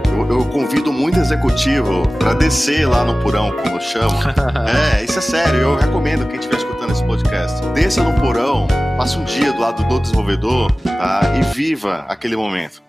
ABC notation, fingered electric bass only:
X:1
M:4/4
L:1/16
Q:"Swing 16ths" 1/4=83
K:G#dor
V:1 name="Fingered electric bass" clef=bass
G,,,3 z3 A,,,6 =A,,, =C,, z E,,, | A,,,4 z2 G,,,2 C,,2 A,,, z3 D,,2 | G,,,3 z3 A,,,6 =A,,, B,,, z G,,, | F,,,4 z2 E,,,2 A,,,2 F,,, z3 G,,,2 |]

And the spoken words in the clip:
eu, eu convido muito executivo para descer lá no porão, como eu chamo. é, isso é sério, eu recomendo quem estiver escutando esse podcast, desça no porão, passa um dia do lado do desenvolvedor tá? E viva aquele momento.